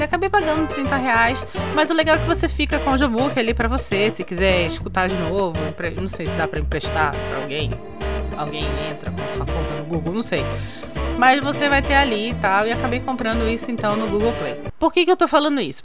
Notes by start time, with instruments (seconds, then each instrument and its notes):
0.00 fingered electric bass E1
0.11 fingered electric bass F1
0.40 horn section C4 D#4 A4, overdriven electric guitar G4 A4 D#5
0.56 fingered electric bass F1, horn section G4 A4 C5
0.69 horn section A4 C5 D#5, muted fingered electric bass stroke, muted overdriven electric guitar stroke
0.85 fingered electric bass F2, overdriven electric guitar G4 A4 D#5
0.99 horn section G4 A4 C5, muted overdriven electric guitar stroke
1.14 fingered electric bass F1, muted overdriven electric guitar stroke
1.26 fingered electric bass F1, horn section G4 A4 C5, muted overdriven electric guitar stroke
1.42 muted overdriven electric guitar stroke
1.55 fingered electric bass F2, horn section C4 D#4 A4, overdriven electric guitar G4 A4 D#5
1.71 muted overdriven electric guitar stroke
1.84 muted overdriven electric guitar stroke
2.00 fingered electric bass F1, muted overdriven electric guitar stroke
2.13 fingered electric bass A#1, overdriven electric guitar G4 A4 D#5
2.29 fingered electric bass B1, muted overdriven electric guitar stroke
2.45 fingered electric bass C2
2.71 overdriven electric guitar E4 A#4 D#5
2.91 fingered electric bass C2
3.01 muted overdriven electric guitar stroke, muted fingered electric bass stroke
3.18 fingered electric bass C3, overdriven electric guitar E4 A#4 D#5
3.31 muted overdriven electric guitar stroke
3.47 fingered electric bass C2, muted overdriven electric guitar stroke
3.60 fingered electric bass C2, muted overdriven electric guitar stroke
3.78 muted overdriven electric guitar stroke
3.91 fingered electric bass C3, overdriven electric guitar E4 A#4 D#5
4.08 muted overdriven electric guitar stroke
4.20 muted overdriven electric guitar stroke
4.38 fingered electric bass C2, muted overdriven electric guitar stroke
4.49 fingered electric bass D#1, overdriven electric guitar E4 A#4 D#5
4.66 fingered electric bass E1, muted overdriven electric guitar stroke
4.80 fingered electric bass F1
5.09 overdriven electric guitar G4 A4 D#5
5.25 fingered electric bass F1
5.38 muted overdriven electric guitar stroke, muted fingered electric bass stroke
5.54 fingered electric bass F2, overdriven electric guitar G4 A4 D#5
5.68 muted overdriven electric guitar stroke
5.84 fingered electric bass F1, muted overdriven electric guitar stroke
5.97 fingered electric bass F1, muted overdriven electric guitar stroke
6.13 muted overdriven electric guitar stroke
6.26 fingered electric bass F2, overdriven electric guitar G4 A4 D#5
6.44 muted overdriven electric guitar stroke
6.55 fingered electric bass C2, muted overdriven electric guitar stroke
6.72 muted overdriven electric guitar stroke
6.83 fingered electric bass D#1, overdriven electric guitar G4 A4 D#5
7.00 fingered electric bass E1, muted overdriven electric guitar stroke
7.13 fingered electric bass F1, string section D#3 G3 A3 F4, overdriven electric guitar G4 A4 D#5
7.59 fingered electric bass A1, muted overdriven electric guitar stroke
7.71 muted overdriven electric guitar stroke
7.90 muted fingered electric bass stroke
8.01 fingered electric bass C2, overdriven electric guitar G4 A4 D#5
8.19 muted overdriven electric guitar stroke
8.32 muted overdriven electric guitar stroke
8.47 muted overdriven electric guitar stroke, muted fingered electric bass stroke
8.60 fingered electric bass C2, overdriven electric guitar G4 A4 D#5
8.77 overdriven electric guitar G4 A4 D#5
8.89 muted overdriven electric guitar stroke
9.06 fingered electric bass F2, muted overdriven electric guitar stroke
9.18 overdriven electric guitar G4 A4 D#5
9.35 fingered electric bass B1, muted overdriven electric guitar stroke
9.47 fingered electric bass C2, string section D3 A#3 C4 E4, overdriven electric guitar E4 A#4 D5
9.93 fingered electric bass E2, muted overdriven electric guitar stroke
10.06 muted overdriven electric guitar stroke
10.25 muted fingered electric bass stroke
10.37 fingered electric bass G1, overdriven electric guitar E4 A#4 D5
10.53 muted overdriven electric guitar stroke
10.83 muted overdriven electric guitar stroke, muted fingered electric bass stroke
10.96 fingered electric bass C2, overdriven electric guitar E4 A#4 D5
11.12 muted overdriven electric guitar stroke
11.25 muted overdriven electric guitar stroke
11.42 fingered electric bass C3, muted overdriven electric guitar stroke
11.53 overdriven electric guitar E4 A#4 D5
11.71 fingered electric bass B1, muted overdriven electric guitar stroke
11.84 fingered electric bass C2, overdriven electric guitar E4 A#4 D5
12.30 fingered electric bass E2, muted overdriven electric guitar stroke
12.44 muted overdriven electric guitar stroke
12.61 muted fingered electric bass stroke
12.73 fingered electric bass G1, overdriven electric guitar E4 A#4 D5
12.91 muted overdriven electric guitar stroke
13.19 muted fingered electric bass stroke, muted overdriven electric guitar stroke
13.32 fingered electric bass C2, overdriven electric guitar E4 A#4 D5
13.49 muted overdriven electric guitar stroke
13.62 muted overdriven electric guitar stroke
13.78 fingered electric bass C3, muted overdriven electric guitar stroke
13.90 overdriven electric guitar E4 A#4 D5
14.07 fingered electric bass E1, muted overdriven electric guitar stroke
14.20 fingered electric bass F1, string section D#3 A3 D4 G4, overdriven electric guitar D#4 A4 D5
14.65 fingered electric bass A1, muted overdriven electric guitar stroke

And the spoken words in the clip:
E acabei pagando 30 reais. Mas o legal é que você fica com o audiobook ali para você. Se quiser escutar de novo. Não sei se dá para emprestar para alguém. Alguém entra com a sua conta no Google, não sei. Mas você vai ter ali e tal. E acabei comprando isso então no Google Play. Por que, que eu tô falando isso?